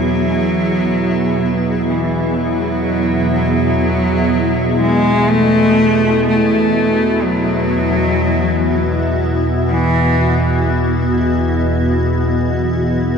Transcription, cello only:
0.00 1.85 F#3 loud
1.87 2.36 E3 medium
2.35 3.33 F#3 medium
3.33 4.76 F#3 medium
4.80 5.31 G#3 loud
5.29 6.27 A3 loud
6.28 7.25 A3 loud
7.23 9.21 F#3 medium
9.69 10.65 E3 loud

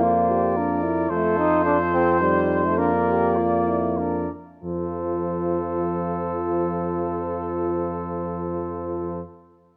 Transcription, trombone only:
0.00 0.81 A#3 medium
1.10 1.39 A3 medium
1.38 1.65 D#4 medium
1.65 1.78 D4 medium
1.93 2.20 C4 medium
2.21 2.67 G3 medium
2.65 2.80 A3 soft
2.78 4.31 A#3 medium
4.63 9.21 F3 soft

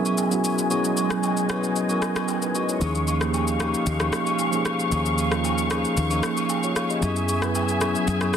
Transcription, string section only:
0.00 2.77 F#3 medium
0.00 6.98 G#3 medium
0.00 0.69 E5 medium
0.00 2.77 G#5 medium
0.71 2.79 D#5 medium
2.81 6.98 F5 medium
2.81 6.98 C#6 medium
7.02 8.36 G#4 medium
7.02 8.36 E5 medium
7.02 8.36 G#5 medium

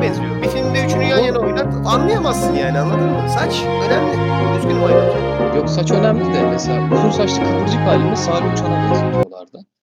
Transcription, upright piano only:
0.00 0.38 G#2 medium
0.42 0.58 G#3 medium
0.42 0.59 D#4 medium
0.42 0.59 F#4 medium
0.42 0.59 A#4 medium
0.64 1.38 G#2 medium
0.92 1.00 G#3 medium
0.92 1.01 D#4 medium
0.92 1.01 F#4 medium
0.92 1.01 C5 medium
1.03 1.21 G#3 medium
1.03 1.21 D#4 medium
1.03 1.21 F#4 medium
1.03 1.21 C5 medium
1.42 1.58 G#3 medium
1.42 1.58 D#4 medium
1.42 1.59 F#4 medium
1.42 1.59 C5 medium
1.64 2.38 C#3 medium
1.92 2.08 G#3 medium
1.92 2.08 C#4 medium
1.92 2.09 F4 medium
1.92 2.09 C5 medium
2.41 2.58 G#3 medium
2.41 2.58 C#4 medium
2.41 2.58 F4 medium
2.41 2.58 C5 medium
2.91 3.08 G#3 medium
2.91 3.08 C#4 medium
2.91 3.08 F4 medium
2.91 3.08 C5 medium
3.40 3.57 G#3 medium
3.40 3.58 C#4 medium
3.40 3.58 F4 medium
3.40 3.58 A#4 medium
3.90 4.07 A#3 medium
3.90 4.07 F4 medium
3.90 4.07 F#4 medium
3.90 4.08 C#5 medium
4.40 4.57 A#3 medium
4.40 4.57 F4 medium
4.40 4.57 F#4 medium
4.40 4.58 C#5 medium
4.62 5.36 A#2 medium
4.89 5.07 A#3 medium
4.89 5.07 F#4 medium
4.89 5.07 G#4 medium
4.89 5.07 D5 medium
5.39 5.57 A#3 medium
5.39 5.57 F#4 medium
5.39 5.57 G#4 medium
5.39 5.57 D5 medium
5.62 6.36 D#3 medium
5.89 6.07 A#3 medium
5.89 6.07 D#4 medium
5.89 6.07 F#4 medium
5.89 6.07 C#5 medium
6.40 6.57 A#3 medium
6.40 6.57 D#4 medium
6.40 6.57 F#4 medium
6.40 6.57 D#5 medium
6.91 7.07 A#3 medium
6.91 7.07 D#4 medium
6.91 7.07 F#4 medium
6.91 7.08 C5 medium
7.41 7.57 A#3 medium
7.41 7.57 D#4 medium
7.41 7.57 F#4 medium
7.41 7.57 C#5 medium
7.63 8.36 G#2 medium
7.91 8.07 G#3 medium
7.91 8.07 D#4 medium
7.91 8.07 F#4 medium
7.91 8.07 C5 medium
8.40 8.56 G#3 medium
8.40 8.57 D#4 medium
8.40 8.57 F#4 medium
8.40 8.57 G#4 medium
8.90 9.06 G#3 medium
8.90 9.07 D#4 medium
8.90 9.07 F#4 medium
8.90 9.07 C5 medium

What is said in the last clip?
benziyor. Bir filmde üçünü yan yana oynat anlayamazsın yani anladın mı? Saç önemli. Üzgünüm Aykut. Yok saç önemli de mesela uzun saçlı kıvırcık halimle Salih Uçan'a benzetiyorlardı.